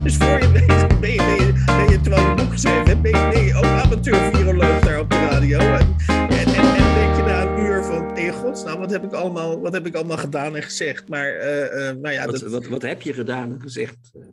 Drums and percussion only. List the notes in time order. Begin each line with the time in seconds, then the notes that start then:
0.21 closed hi-hat
0.42 cross-stick
0.70 closed hi-hat
0.90 kick
1.19 closed hi-hat
1.39 cross-stick
1.68 closed hi-hat
1.88 kick
2.17 closed hi-hat
2.38 cross-stick
2.66 closed hi-hat
2.87 kick
3.15 closed hi-hat
3.35 cross-stick
3.64 closed hi-hat
3.85 kick
4.14 closed hi-hat
4.34 cross-stick
4.63 open hi-hat
4.83 kick, hi-hat pedal
5.12 closed hi-hat
5.32 cross-stick
5.61 closed hi-hat
5.81 kick
6.10 closed hi-hat
6.31 snare
6.47 snare
6.63 snare
6.79 kick, snare, china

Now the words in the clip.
Dus voor je weet, ben je, ben je, ben je terwijl je een boek geschreven hebt, ben je, ben je ook amateur-viroloog daar op de radio. En, en, en denk je na een uur van, in godsnaam, wat heb ik allemaal, wat heb ik allemaal gedaan en gezegd? Maar nou ja, Wat, dat, wat, wat heb je gedaan en gezegd?